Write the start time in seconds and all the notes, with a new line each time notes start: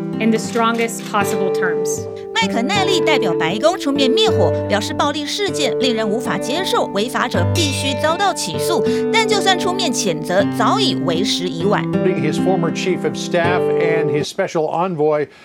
Already playing: E3 G3 C4
0.13 C4
0.44 muted steel-string acoustic guitar stroke
1.20 D3 G4
1.98 muted steel-string acoustic guitar stroke
2.42 G3
2.75 D3 E4
3.50 muted steel-string acoustic guitar stroke
3.95 A3
4.27 G2 D4
5.04 muted steel-string acoustic guitar stroke
5.48 D3
5.81 B3
6.25 D4
6.57 muted steel-string acoustic guitar stroke
7.34 G2 B3
7.55 D4
8.09 muted steel-string acoustic guitar stroke
8.54 D3
8.86 B3
9.31 D4
9.63 muted steel-string acoustic guitar stroke
10.39 C3 C4
11.15 muted steel-string acoustic guitar stroke
11.60 E3
11.93 G3
12.38 C4
12.68 muted steel-string acoustic guitar stroke
13.44 D3 G4
14.20 muted steel-string acoustic guitar stroke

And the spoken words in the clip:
in the strongest possible terms. 麦肯奈利代表白宫出面灭火，表示暴力事件令人无法接受，违法者必须遭到起诉。但就算出面谴责，早已为时已晚。His former chief of staff and his special envoy